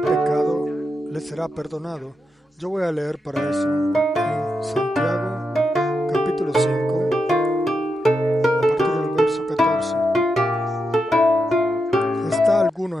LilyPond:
<<
  \new Staff \with { instrumentName = "Lute" } { \time 4/4 \key c \dorian \tempo 4 = 75 << { fis'2.~ fis'8 r8 | d'8. ees'16 f'8. g'16 d'8. ees'16 f'8 g'8 | a'8. g'16 f'8 g'8 a'8 bes'16 a'16 g'8 a'8 | \key g \dorian e'8. f'16 g'8. a'16 e'8 f'8 g'8 e'8 | } \\ { r1 | r1 | ees'2 ees'2 | r2 d'4 cis'4 | } >> }
  \new Staff \with { instrumentName = "Lute" } { \clef bass \time 4/4 \key c \dorian <d a d'>1 | g,4 a,4 bes,4 d4 | c4 ees4 c4 ees4 | \key g \dorian g,4 bes,4 a,4 a,4 | }
>>